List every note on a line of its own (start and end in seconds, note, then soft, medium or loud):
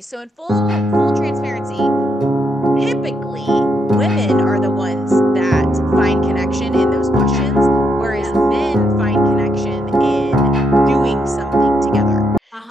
0.49 0.91 G#2 soft
0.93 1.74 G#3 soft
0.93 1.74 C#4 soft
0.93 1.74 F4 soft
1.78 2.17 G#3 soft
1.78 2.17 C#4 soft
1.78 2.17 F4 soft
2.21 2.62 C#3 soft
2.62 3.42 G#3 soft
2.62 3.42 C#4 soft
2.62 3.42 F4 soft
3.47 3.84 G#3 soft
3.47 3.84 C#4 soft
3.47 3.85 F4 soft
3.90 4.29 G#2 soft
4.28 5.07 G#3 soft
4.28 5.07 C4 soft
4.28 5.07 F#4 soft
5.10 5.47 G#3 soft
5.10 5.47 C4 soft
5.10 5.48 F#4 soft
5.52 5.91 D#2 soft
5.92 6.69 G#3 soft
5.92 6.70 C4 soft
5.92 6.70 F#4 soft
6.73 7.10 G#3 soft
6.73 7.10 C4 soft
6.73 7.11 F#4 soft
7.14 7.53 C#2 soft
7.55 8.31 G#3 soft
7.55 8.31 C#4 soft
7.55 8.31 F4 soft
8.34 8.70 G#3 soft
8.34 8.70 C#4 soft
8.34 8.70 F4 soft
8.74 9.12 G#2 soft
9.13 9.89 G#3 soft
9.13 9.89 C#4 soft
9.13 9.90 F4 soft
9.92 10.28 G#3 soft
9.92 10.29 C#4 soft
9.92 10.29 F4 soft
10.33 10.71 C#2 soft
10.72 11.48 G#3 soft
10.72 11.48 C#4 soft
10.72 11.48 F4 soft
11.53 11.89 G#3 soft
11.53 11.89 C#4 soft
11.53 11.89 F4 soft
11.93 12.33 G#2 soft
12.34 12.38 G#3 soft
12.34 12.38 F4 soft